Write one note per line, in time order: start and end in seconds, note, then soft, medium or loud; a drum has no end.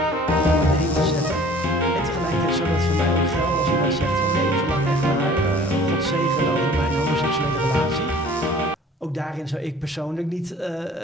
0.00 0.14 D#4 medium
0.12 0.30 C4 medium
0.28 0.41 D#2 loud
0.28 0.39 D#4 loud
0.28 0.61 D#4 loud
0.28 0.39 G4 loud
0.28 0.39 A#4 medium
0.28 high conga medium
0.28 high timbale medium
0.28 long guiro loud
0.45 0.58 D#2 medium
0.45 0.56 D#4 medium
0.45 0.56 G4 loud
0.45 0.56 A#4 medium
0.45 high conga loud
0.45 high timbale loud
0.45 long guiro medium
0.62 0.75 D#2 loud
0.62 0.73 D#4 medium
0.62 0.73 G4 medium
0.62 0.73 A#4 medium
0.62 high conga loud
0.62 high timbale medium
0.62 long guiro loud
0.96 1.09 D#2 loud
0.96 1.07 D#4 loud
0.96 1.07 G4 loud
0.96 1.07 A#4 medium
0.96 high conga loud
0.96 high timbale medium
0.96 long guiro loud
1.24 1.32 D#5 medium
1.30 1.84 F2 medium
1.30 1.81 C5 medium
1.30 high timbale medium
1.64 1.88 C4 medium
1.64 1.88 F4 medium
1.64 1.88 G#4 medium
1.64 high conga medium
1.64 high timbale medium
1.64 short guiro medium
1.81 2.00 A#4 medium
1.81 high timbale medium
1.81 short guiro medium
1.98 2.25 C2 medium
1.98 2.17 G#4 medium
1.98 high conga soft
1.98 high timbale medium
1.98 long guiro medium
2.16 2.31 F4 medium
2.31 2.45 G#2 medium
2.31 2.56 C4 medium
2.31 2.51 F4 medium
2.31 2.56 F4 medium
2.31 2.56 G#4 medium
2.31 high conga medium
2.31 high timbale medium
2.31 short guiro medium
2.48 3.16 G#4 loud
2.48 high timbale medium
2.48 short guiro medium
2.65 3.20 F2 loud
2.65 high conga soft
2.65 high timbale medium
2.65 long guiro medium
2.99 3.23 C4 medium
2.99 3.23 F4 medium
2.99 3.23 G#4 medium
2.99 high conga medium
2.99 high timbale medium
2.99 short guiro medium
3.16 3.35 G#4 medium
3.16 high timbale medium
3.16 short guiro medium
3.33 3.60 C2 loud
3.33 3.84 C5 medium
3.33 high conga soft
3.33 high timbale medium
3.33 long guiro medium
3.67 3.81 G#2 medium
3.67 3.91 C4 medium
3.67 3.91 F4 medium
3.67 3.91 G#4 medium
3.67 high conga medium
3.67 high timbale medium
3.67 low timbale medium
3.67 short guiro medium
3.84 high timbale medium
3.84 short guiro medium
4.01 4.55 G2 loud
4.01 4.49 C5 medium
4.01 high conga soft
4.01 high timbale medium
4.01 long guiro medium
4.35 4.59 A#3 medium
4.35 4.59 C#4 medium
4.35 4.59 G4 medium
4.35 high conga medium
4.35 high timbale medium
4.35 short guiro medium
4.52 4.60 A#4 medium
4.52 high timbale medium
4.52 short guiro medium
4.69 4.96 C#3 medium
4.69 4.77 G4 medium
4.69 high conga soft
4.69 high timbale medium
4.69 long guiro medium
4.86 4.94 F4 medium
5.02 5.17 A#2 medium
5.02 5.27 A#3 medium
5.02 5.27 C#4 medium
5.02 5.11 F4 medium
5.02 5.27 G4 medium
5.02 high conga medium
5.02 high timbale medium
5.02 short guiro medium
5.20 5.58 G4 medium
5.20 high timbale medium
5.20 short guiro medium
5.37 5.91 G2 medium
5.37 high timbale medium
5.37 long guiro medium
5.71 5.95 A#3 medium
5.71 5.95 C#4 medium
5.71 5.95 G4 medium
5.71 high conga medium
5.71 high timbale medium
5.71 short guiro medium
5.88 6.07 G4 medium
5.88 high timbale medium
5.88 short guiro medium
6.05 6.32 C#3 medium
6.05 6.39 C5 loud
6.05 high conga soft
6.05 high timbale medium
6.05 long guiro medium
6.38 6.53 A#2 medium
6.38 6.62 A#3 medium
6.38 6.63 C#4 medium
6.38 6.63 F4 medium
6.38 6.55 C5 medium
6.38 high conga medium
6.38 high timbale medium
6.38 low timbale medium
6.38 short guiro medium
6.56 6.72 A#4 medium
6.56 high timbale medium
6.56 short guiro medium
6.73 7.27 D#2 loud
6.73 6.89 A#4 medium
6.73 high conga soft
6.73 high timbale medium
6.73 long guiro medium
6.90 7.05 A#4 medium
7.06 7.30 A#3 medium
7.06 7.30 D#4 medium
7.06 7.30 G4 medium
7.06 7.23 A#4 medium
7.06 high conga medium
7.06 high timbale medium
7.06 short guiro medium
7.23 7.55 G4 medium
7.23 high timbale medium
7.23 short guiro medium
7.40 7.68 A#1 medium
7.40 high conga soft
7.40 high timbale medium
7.40 long guiro medium
7.58 7.73 A#4 medium
7.74 7.88 G2 medium
7.74 7.98 A#3 medium
7.74 7.98 D#4 medium
7.74 7.98 G4 medium
7.74 7.82 A#4 medium
7.74 high conga medium
7.74 high timbale medium
7.74 short guiro medium
7.91 8.07 G4 medium
7.91 high timbale medium
7.91 short guiro medium
8.08 8.63 D#2 medium
8.08 8.27 G4 medium
8.08 high conga soft
8.08 high timbale medium
8.08 long guiro medium
8.26 8.42 F4 medium
8.42 8.66 A#3 medium
8.42 8.66 D#4 medium
8.42 8.66 G4 medium
8.42 8.74 G4 medium
8.42 high conga medium
8.42 high timbale medium
8.42 short guiro medium
8.59 high timbale medium
8.59 short guiro medium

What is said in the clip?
om hem heen te zetten. En tegelijkertijd zou dat voor mij ook gelden als iemand zegt van hé, hey, ik verlang echt naar uh, Gods zegen over mijn homoseksuele relatie. Ook daarin zou ik persoonlijk niet uh,